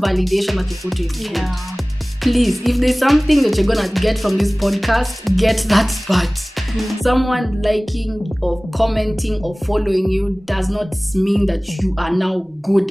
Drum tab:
HH |xxoxxxoxxxoxxxox|xxoxxxoxxxoxxxox|xxoxxxoxxxoxxxox|xxoxxxoxxxoxxxox|
CP |----x------xx---|----x-------x---|----x------xx---|----x-------x---|
SD |----------------|----------------|----------------|-------------ooo|
T2 |----------------|----------------|----------------|----------------|
BD |o---o---o---o---|o-o-o---o---o---|o---o---o---o---|o-o-o---o---o---|

HH |x-xxxxxxxxxxxxxx|xxxxxxxxxxxxxxxx|xxxxxxxxxxxxxxxx|
CP |----------------|----------------|----------------|
SD |----------------|----------------|----------------|
T2 |---o-------o---o|---o--o---------|---o-------o---o|
BD |o---o---o---o---|o-o-o---o---o---|o---o---o---o---|